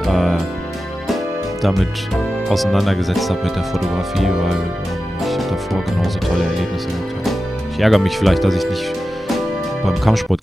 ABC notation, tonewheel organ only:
X:1
M:6/8
L:1/8
Q:3/8=59
K:Am
V:1 name="Tonewheel organ"
[F,CDGe]3 [E,^G,B,D^G]3 | [G,A,CG]6 | [B,,F,G,DG]6 | [C,A,CGB]3 [B,,A,B,Gd]3 |
[B,,E,G,DG]6 |]